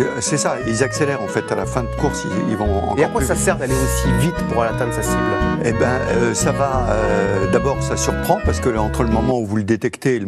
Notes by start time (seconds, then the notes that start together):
Already playing: G#3 B3 C#4 E4 B4
0.26 G#3 B3 C#4 E4 C#5
0.54 E5
0.58 A1 D#5
0.93 E3 A3 C#4 E4 C#5
1.26 E3 A3 C#4 E4 B4
1.47 A4
1.63 B1 C#5
1.97 F#3 B3 C#4 D#4 B4
2.30 F#3 B3 C#4 D#4 C#5
2.48 F#4
2.65 E2 G#4
2.99 E3 G#3 B3 E4
3.18 D#2
3.33 C#2 E3 G#3 B3 E4
3.54 B1
3.69 B1 A#4 C#5
4.03 F#3 A#3 B3 D#4 B4
4.34 D#2 F#3 A#3 D#4 D#5
4.38 B3
4.49 C#5 D#5
4.67 D#4 B4
4.71 B1
4.86 A#4
5.05 F#3 A#3 B3 D#4 F#4
5.40 D#2 F#3 A#3 B3 D#4
5.70 F#1 A#4 C#5
6.04 F#3 A#3 C#4 A#4
6.09 F#4
6.37 A#1 F#3 D#5
6.41 A#3 C#4 F#4
6.54 C#5
6.69 F#4
6.73 F#1 A#3
7.02 A#4
7.07 F#3 A#3 C#4 F#4
7.25 G#1
7.35 C#5
7.41 A#1 F#3 A#3 C#4 F#4
7.59 C#2
7.70 C#5
7.74 C#2 E4
8.02 B4
8.10 G#3 B3 C#4 E4
8.36 D#5 E5
8.44 E2 G#3 B3 C#4 E4
8.57 C#5
8.74 C#2 B4
8.79 E4
8.92 A#4
9.11 G#3 B3 C#4 E4 G#4
9.16 E4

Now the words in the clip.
C'est ça, ils accélèrent en fait. À la fin de course, ils, vont encore Et à quoi ça sert d'aller aussi vite pour atteindre sa cible? Eh bien, euh, ça va. Euh, d'abord, ça surprend parce que entre le moment où vous le détectez et le